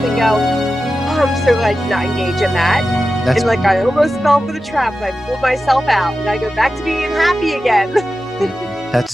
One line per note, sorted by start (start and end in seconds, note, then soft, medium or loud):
0.00 0.81 E1 medium
0.00 0.81 E2 loud
0.00 0.81 G#3 loud
0.00 1.73 C#4 loud
0.00 0.17 E4 medium
0.00 1.73 C#5 medium
0.00 0.82 F#5 loud
0.17 0.39 C#4 medium
0.39 0.62 G#3 medium
0.62 0.85 C#4 medium
0.83 1.77 F1 medium
0.83 1.77 F2 medium
0.83 1.05 B3 medium
0.83 3.68 B3 medium
0.83 1.77 G#5 loud
1.06 1.30 C#4 medium
1.30 1.54 F4 medium
1.55 1.78 G#4 medium
1.78 4.44 F#1 medium
1.78 2.64 F#2 medium
1.78 2.00 B3 medium
1.78 4.44 F#4 medium
1.78 3.65 D#5 medium
1.78 4.12 F#5 loud
2.01 2.25 D#4 medium
2.25 2.49 F#4 medium
2.48 2.72 B4 medium
2.73 3.17 A#2 loud
2.73 2.97 F#4 medium
2.96 3.20 D#4 medium
3.19 3.68 B2 medium
3.19 3.44 B3 medium
3.43 3.67 D#4 medium
3.67 4.16 A#2 medium
3.67 3.90 A#3 medium
3.67 4.43 C#4 medium
3.67 4.44 C#5 medium
3.92 4.16 C#4 medium
4.16 4.65 G#2 medium
4.16 4.40 F#4 medium
4.41 4.65 A#4 medium
4.63 7.55 B1 medium
4.63 5.10 B3 medium
4.63 5.59 F#4 medium
4.63 7.55 D#5 medium
4.63 5.59 G#5 loud
5.14 6.62 D#4 medium
5.62 6.60 D#4 medium
5.62 6.14 G#4 medium
5.62 6.66 F#5 medium
6.14 6.64 F#4 medium
6.63 7.13 C#4 medium
6.63 7.57 F#4 medium
6.63 7.58 G#4 medium
6.63 7.59 B4 medium
6.63 7.58 F#5 medium
7.12 7.59 B3 medium
7.59 9.07 A#1 medium
7.59 8.49 C#4 medium
7.59 8.51 F#4 medium
7.59 8.49 A#4 medium
7.59 9.07 C#5 medium
7.59 8.04 C#5 medium
7.59 9.07 F#5 medium
8.06 8.52 D#5 medium
8.50 8.96 C#4 medium
8.50 9.07 E4 medium
8.50 9.07 G#4 medium
8.50 9.07 E5 medium
8.97 9.07 D#4 medium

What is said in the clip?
and go, oh, I'm so glad I did not engage in that. That's and like I almost fell for the trap, but I pulled myself out and I go back to being happy again. mm-hmm. That's